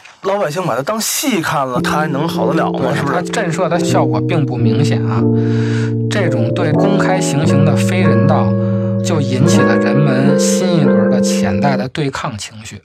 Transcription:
1.76 F3 E4
1.80 G4 A4
2.35 F3 E4 G4
2.41 A4
3.74 F3 E4
3.78 G4 C5
3.89 B2 B3
3.93 D#4 A#4
4.59 A#2 A#3 D4
4.66 A4
5.17 A#2 A#3 D4
5.23 A4
6.26 E4 C5
6.39 F4 D5
6.60 D4 A#4
6.72 E3 B3 D4 E5
6.76 F#4 G#4 C#5
7.08 G#5
7.43 A2 G3 F4
7.48 A#4 C#5
7.99 A2 G3 F4
8.04 A#4 C#5
9.41 A2 G3 F4
9.45 A#4 C#5
9.53 G#3 D#4 F#4 A#4
9.58 B4 C#5
10.23 G3 F4 A4
10.28 A#4 C5
10.81 G3 F4 A4
10.86 A#4 C5

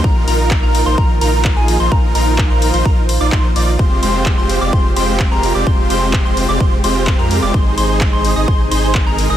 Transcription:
Already playing: D#3 A#3
0.04 A#1 F3 D#4 F4 A#4 A#5, kick
0.28 A#1 D#4 F4 A#4 A#5, open hi-hat
0.51 kick, clap
0.63 A#1 D#4 F4 A#4 A#5
0.75 open hi-hat
0.86 A#1 D#4 F4 C5 C6
0.98 A#1 D#4 F4 A#4 A#5, kick
1.21 A#1 D#4 F4 A#4 A#5, open hi-hat
1.45 kick, clap
1.57 A#1 D#4 F4 G#4 G#5
1.68 open hi-hat
1.80 A#1 D#4 F4 C5 C6
1.91 A#1 D#4 F4 A#4 C5 A#5, kick
2.15 A#1 D#4 F4 A#4 A#5, open hi-hat
2.38 kick, clap
2.50 A#1 D#4 F4 A#4 A#5
2.62 open hi-hat
2.74 A#1 D#4 F4 C5 C6, open hi-hat
2.85 A#1 D#4 F4 A#4 A#5, kick
3.09 open hi-hat
3.21 A#1 D#4 F4 D5 D6
3.32 A#1 D#4 F4 C5 C6, kick, clap
3.56 A#1 D#4 F4 D5 D6, open hi-hat
3.79 F1 C3 G#3 C4 F4 G4 C5 C6, kick
4.03 F1 G#3 C4 F4 G4 C5 C6, open hi-hat
4.26 kick, clap
4.38 F1 G#3 C4 F4 G4 C5 C6
4.49 open hi-hat
4.61 F1 G#3 C4 F4 G4 D5 D6
4.73 F1 G#3 C4 F4 G4 C5 C6, kick
4.96 F1 G#3 C4 F4 G4 C5 C6, open hi-hat
5.20 kick, clap
5.32 F1 G#3 C4 F4 G4 A#4 A#5
5.43 open hi-hat
5.55 F1 G#3 C4 F4 G4 D5 D6
5.67 F1 G#3 C4 F4 G4 C5 C6, kick
5.90 F1 G#3 C4 F4 G4 C5 C6, open hi-hat
6.13 kick, clap
6.25 F1 G#3 C4 F4 G4 C5 C6
6.37 open hi-hat
6.49 F1 G#3 C4 F4 G4 D5 D6
6.60 F1 G#3 C4 F4 G4 C5 C6, kick
6.84 F1 G#3 C4 F4 G4 C5 C6, open hi-hat
7.07 kick, clap
7.19 F2 G#3 C4 F4 G4 A#4 A#5
7.31 open hi-hat
7.42 F1 G#3 C4 F4 G4 D5 D6
7.54 G#1 D#3 D#4 G#4 C5 C6, kick
7.77 G#1 D#4 G#4 C5 C6, open hi-hat
8.01 kick, clap
8.13 G#1 D#4 G#4 C5 C6
8.25 open hi-hat
8.36 G#1 D#4 G#4 D#5 D#6
8.48 G#1 D#4 G#4 C5 C6, kick
8.71 G#1 D#4 G#4 C5 C6, open hi-hat
8.95 kick, clap
9.06 G#1 D#4 G#4 A#4 A#5
9.19 open hi-hat
9.30 G#1 D#4 G#4 D#5 D#6

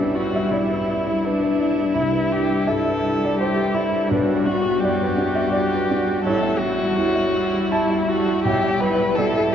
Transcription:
Already playing: B1 G3 D4 E4 B4 D5 E5
0.14 E4 F#4
0.32 G3 E5
0.51 B2 E4 D5
0.70 B4
0.88 E4
1.06 G3
1.25 D4 B4
1.42 B4
1.59 E4
1.78 G3
1.94 C2 G3 E4 E5
2.13 B4
2.32 E4 G4
2.50 G3
2.67 G2 A4 E5
2.88 B4
3.05 E4
3.22 G3 D5
3.40 G4 C5
3.57 B4
3.75 E4
3.93 G3
4.09 B1 B3 D4 F#4 B4 F#5
4.29 B4
4.46 D4 F#4
4.65 G3
4.80 F#2 G4 D5
5.01 B4
5.18 D4
5.35 G3 E5
5.52 D5
5.73 B4
5.91 D4
6.07 G3
6.23 A1 G3 E4 A4 C#5 E5
6.42 E5
6.59 G3 E4 F#4
6.79 G3
6.93 E2 G3
6.98 E4
7.15 E5
7.31 G3 E4
7.53 G3
7.69 G3 E4 A5
7.90 E5
8.07 G3 E4 F#4
8.26 G3
8.43 B1 G3 E4 G4 G5
8.63 E5
8.80 G3 E4 B4
8.99 G3
9.15 B2 G3 E4 A4 D5
9.36 E5
9.50 G3

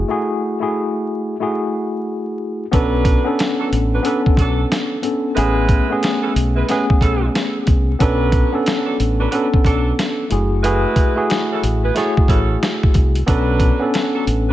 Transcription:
0.08 A3 E4 F#4 G#4
0.60 A3 E4 F#4 G#4
1.40 A3 E4 F#4 G#4
2.71 B1 F#3 B3 C#4 D4 A4 B4, kick, closed hi-hat
3.05 kick, closed hi-hat
3.24 B3 C#4 D4 A4
3.39 snare, closed hi-hat
3.59 F#3 D4 A4
3.72 A1, closed hi-hat
3.94 F#3 D4 B4
4.02 F#3 B3 C#4 D4 A4 B4, closed hi-hat
4.26 muted fingered electric bass stroke, kick
4.37 B1 F#3 D4 A4, kick, closed hi-hat
4.72 snare, closed hi-hat
5.02 B3 C#4 D4 A4, closed hi-hat
5.35 A1 G#3 A3 B3 C#4 E4 G#4 B4, closed hi-hat
5.69 kick, closed hi-hat
5.90 A3 B3 C#4 G#4
6.03 snare, closed hi-hat
6.22 E3 C#4 A4
6.36 B1, closed hi-hat
6.56 G#3 E4 B4
6.69 G#3 A3 B3 C#4 E4 G#4 B4, snare, closed hi-hat
6.90 muted fingered electric bass stroke, kick
7.01 B1 E3 C#4 A4, kick, closed hi-hat
7.35 snare, closed hi-hat
7.67 C2, kick, closed hi-hat
7.99 B1 F#3 B3 C#4 D4 A4 B4, kick, closed hi-hat
8.32 kick, closed hi-hat
8.52 B3 C#4 D4 A4
8.66 snare, closed hi-hat
8.86 F#3 D4 A4
8.99 A1, closed hi-hat
9.19 F#3 D4 B4
9.31 F#3 B3 C#4 D4 A4 B4, closed hi-hat
9.54 muted fingered electric bass stroke, kick
9.65 B1 F#3 D4 A4, kick, closed hi-hat
9.99 snare, closed hi-hat
10.30 F#1 A3 E4 F#4 G#4, closed hi-hat
10.63 G#3 A3 E4 F#4 G#4 B4, closed hi-hat
10.96 kick, closed hi-hat
11.15 A3 E4 F#4 G#4
11.30 snare, closed hi-hat
11.52 E3 C#4 A4
11.63 A1, closed hi-hat
11.84 B3 G#4 B4
11.95 A3 E4 F#4 G#4 C#5, snare, closed hi-hat
12.17 muted fingered electric bass stroke, kick
12.28 A1 E3 C#4 A4, kick, closed hi-hat
12.63 snare, closed hi-hat
12.83 kick
12.94 C2, kick, closed hi-hat
13.15 closed hi-hat
13.26 B1 F#3 B3 C#4 D4 A4 B4, kick, closed hi-hat
13.60 kick, closed hi-hat
13.79 B3 C#4 D4 A4
13.94 snare, closed hi-hat
14.14 F#3 D4 A4
14.27 A1, closed hi-hat
14.49 F#3 D4 B4

